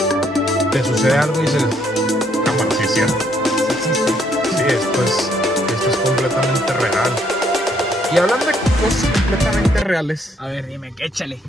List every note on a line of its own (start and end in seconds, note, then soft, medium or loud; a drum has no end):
0.00 0.69 G2 medium
0.00 0.69 G3 medium
0.00 0.68 F4 medium
0.00 4.65 A4 medium
0.00 0.25 D5 loud
0.11 0.20 D4 medium
0.11 cross-stick medium
0.11 closed hi-hat soft
0.23 0.32 D4 medium
0.23 0.72 E5 loud
0.23 kick loud
0.23 closed hi-hat medium
0.35 0.44 D4 medium
0.35 closed hi-hat soft
0.35 high conga medium
0.48 0.57 E4 medium
0.48 open hi-hat medium
0.60 0.69 D4 medium
0.60 closed hi-hat soft
0.72 4.65 A2 medium
0.72 4.65 A3 medium
0.72 4.65 C4 medium
0.72 0.96 B4 loud
0.72 0.82 C5 loud
0.72 kick loud
0.72 snare soft
0.72 closed hi-hat medium
0.72 riser medium
0.72 shaker medium
0.85 0.94 E4 medium
0.85 closed hi-hat soft
0.85 high conga medium
0.85 shaker soft
0.97 1.06 E4 medium
0.97 1.24 A4 medium
0.97 open hi-hat loud
1.10 1.19 D5 medium
1.10 snare soft
1.10 closed hi-hat soft
1.10 mid tom medium
1.10 shaker medium
1.22 1.31 E4 medium
1.22 1.71 B4 loud
1.22 kick loud
1.22 closed hi-hat medium
1.22 shaker medium
1.34 1.43 E4 medium
1.34 closed hi-hat soft
1.34 shaker soft
1.47 1.56 D5 medium
1.47 snare soft
1.47 open hi-hat medium
1.59 1.68 E4 medium
1.59 closed hi-hat soft
1.59 high conga medium
1.59 shaker medium
1.71 1.81 E4 medium
1.71 2.23 B4 loud
1.71 kick loud
1.71 snare medium
1.71 closed hi-hat medium
1.71 shaker medium
1.84 1.93 C5 medium
1.84 closed hi-hat soft
1.84 shaker soft
1.96 2.06 E4 medium
1.96 open hi-hat loud
2.09 2.18 E4 medium
2.09 closed hi-hat soft
2.09 shaker medium
2.21 2.30 B4 medium
2.21 2.70 C5 loud
2.21 kick loud
2.21 closed hi-hat medium
2.21 shaker medium
2.34 2.43 E4 medium
2.34 closed hi-hat soft
2.34 high conga medium
2.34 shaker soft
2.46 2.55 A4 medium
2.46 snare medium
2.46 mid tom medium
2.46 open hi-hat medium
2.58 2.67 E4 medium
2.58 closed hi-hat soft
2.58 shaker medium
2.71 2.80 E4 medium
2.71 2.97 C5 loud
2.71 kick loud
2.71 snare medium
2.71 closed hi-hat medium
2.71 shaker medium
2.83 2.92 C5 loud
2.83 closed hi-hat soft
2.83 high conga medium
2.83 shaker soft
2.95 3.05 E4 medium
2.95 3.22 B4 medium
2.95 open hi-hat loud
3.08 3.17 E4 medium
3.08 closed hi-hat medium
3.08 mid tom medium
3.08 shaker medium
3.20 3.29 C5 loud
3.20 3.70 C5 loud
3.20 kick loud
3.20 closed hi-hat medium
3.20 shaker medium
3.33 3.42 E4 medium
3.33 closed hi-hat soft
3.33 shaker soft
3.45 3.54 E4 medium
3.45 snare medium
3.45 open hi-hat medium
3.58 3.67 C5 medium
3.58 closed hi-hat medium
3.58 high conga medium
3.58 shaker medium
3.70 3.79 E4 medium
3.70 4.16 C5 loud
3.70 kick loud
3.70 snare medium
3.70 closed hi-hat medium
3.70 shaker medium
3.83 3.91 E4 medium
3.83 closed hi-hat soft
3.83 shaker soft
3.95 4.04 A4 medium
3.95 open hi-hat loud
4.07 4.16 E4 medium
4.07 snare medium
4.07 closed hi-hat medium
4.07 shaker medium
4.20 4.29 E4 medium
4.20 4.71 E5 loud
4.20 kick loud
4.20 closed hi-hat medium
4.20 shaker medium
4.32 4.41 E4 medium
4.32 closed hi-hat soft
4.32 high conga medium
4.32 shaker soft
4.44 4.54 G4 medium
4.44 snare medium
4.44 open hi-hat medium
4.57 4.66 E4 medium
4.57 closed hi-hat medium
4.57 shaker medium
4.69 8.62 G2 medium
4.69 8.62 G3 medium
4.69 8.62 F4 medium
4.69 4.78 G4 loud
4.69 8.62 B4 medium
4.69 4.96 D5 loud
4.69 kick loud
4.69 snare medium
4.69 closed hi-hat medium
4.69 shaker medium
4.82 4.91 G3 medium
4.82 closed hi-hat soft
4.82 high conga medium
4.82 shaker soft
4.94 5.03 G3 medium
4.94 5.20 C5 loud
4.94 snare medium
4.94 open hi-hat loud
5.07 5.15 A4 medium
5.07 closed hi-hat medium
5.07 mid tom medium
5.07 shaker medium
5.19 5.28 G3 medium
5.19 5.68 D5 loud
5.19 kick loud
5.19 snare medium
5.19 closed hi-hat medium
5.19 shaker medium
5.31 5.40 G3 medium
5.31 closed hi-hat soft
5.31 shaker soft
5.44 5.53 A4 medium
5.44 snare medium
5.44 open hi-hat medium
5.56 5.65 G3 medium
5.56 closed hi-hat medium
5.56 high conga medium
5.56 shaker medium
5.68 5.77 G3 medium
5.68 6.20 D5 loud
5.68 kick loud
5.68 snare medium
5.68 closed hi-hat medium
5.68 shaker medium
5.81 5.90 G4 loud
5.81 closed hi-hat soft
5.81 shaker soft
5.93 6.02 G3 medium
5.93 snare medium
5.93 open hi-hat loud
6.06 6.15 G3 medium
6.06 closed hi-hat medium
6.06 shaker medium
6.18 6.27 F4 medium
6.18 6.69 E5 loud
6.18 kick loud
6.18 snare medium
6.18 closed hi-hat medium
6.18 shaker medium
6.31 6.39 G3 medium
6.31 closed hi-hat soft
6.31 high conga medium
6.31 shaker soft
6.43 6.52 E4 loud
6.43 snare medium
6.43 mid tom medium
6.43 open hi-hat medium
6.55 6.64 G3 medium
6.55 closed hi-hat medium
6.55 shaker medium
6.68 6.77 G3 medium
6.68 6.94 F5 loud
6.68 kick loud
6.68 snare medium
6.68 closed hi-hat medium
6.68 shaker medium
6.80 6.89 G4 medium
6.80 snare medium
6.80 closed hi-hat soft
6.80 high conga medium
6.80 shaker soft
6.92 7.01 G3 medium
6.92 7.19 E5 loud
6.92 snare loud
6.92 open hi-hat loud
7.05 7.14 G3 medium
7.05 snare medium
7.05 closed hi-hat medium
7.05 mid tom medium
7.05 shaker medium
7.17 7.26 G4 loud
7.17 7.66 F5 loud
7.17 kick loud
7.17 snare loud
7.17 closed hi-hat medium
7.17 shaker medium
7.30 7.39 G3 medium
7.30 snare medium
7.30 closed hi-hat soft
7.30 shaker soft
7.42 7.51 G3 medium
7.42 snare loud
7.42 open hi-hat medium
7.54 7.63 G4 loud
7.54 snare medium
7.54 closed hi-hat medium
7.54 high conga medium
7.54 shaker medium
7.67 7.76 G3 medium
7.67 8.18 F5 loud
7.67 kick loud
7.67 snare loud
7.67 closed hi-hat medium
7.67 shaker medium
7.79 7.88 G3 medium
7.79 snare medium
7.79 closed hi-hat soft
7.79 shaker soft
7.92 8.01 B4 loud
7.92 snare loud
7.92 open hi-hat loud
8.04 8.13 G3 medium
8.04 snare medium
8.04 closed hi-hat medium
8.04 shaker medium
8.16 8.25 G3 medium
8.16 8.66 G5 loud
8.16 kick loud
8.16 snare loud
8.16 closed hi-hat medium
8.16 shaker medium
8.29 8.38 G3 medium
8.29 snare medium
8.29 closed hi-hat soft
8.29 high conga medium
8.29 shaker soft
8.41 8.50 D5 medium
8.41 snare loud
8.41 open hi-hat medium
8.54 8.63 G3 medium
8.54 snare loud
8.54 closed hi-hat medium
8.54 high conga medium
8.54 shaker medium
8.66 9.82 C3 medium
8.66 9.82 A3 medium
8.66 9.82 B3 medium
8.66 8.75 C5 loud
8.66 kick loud
8.66 closed hi-hat medium
8.66 ride medium
8.66 crash loud
8.66 downlifter medium
8.66 shaker soft
8.78 8.87 E4 medium
8.78 closed hi-hat soft
8.91 8.98 A1 loud
8.91 9.00 E4 medium
8.91 open hi-hat loud
8.91 ride medium
8.91 shaker medium
9.03 9.11 A1 medium
9.03 9.12 D5 loud
9.03 closed hi-hat medium
9.03 mid tom medium
9.03 high conga loud
9.03 shaker soft
9.15 9.25 E4 medium
9.15 kick loud
9.15 clap loud
9.15 closed hi-hat medium
9.15 ride medium
9.15 shaker soft
9.28 9.37 E4 medium
9.28 cross-stick medium
9.40 9.48 A1 loud
9.40 9.49 D5 medium
9.40 mid tom medium
9.40 open hi-hat medium
9.40 ride medium
9.40 shaker medium
9.53 9.60 A1 medium
9.53 9.62 E4 medium
9.53 closed hi-hat medium
9.53 shaker soft
9.65 9.74 E4 medium
9.65 kick loud
9.65 closed hi-hat medium
9.65 ride medium
9.65 shaker soft
9.78 9.82 C5 loud
9.78 closed hi-hat soft